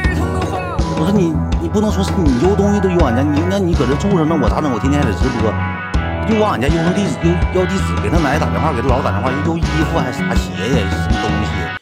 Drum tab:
SD |----o-------o---|----o-------o---|----o-------o---|----o-------o---|
T2 |------o---------|------o---------|------o---------|---o--o---o-----|
FT |o-o--o--o--o-o--|o-o--o--o--o-o--|o-o--o--o--o-o--|o-o--o--o--o-o--|
BD |o---o---o---o---|o---o---o---o---|o---o---o---o---|o---o---o---o---|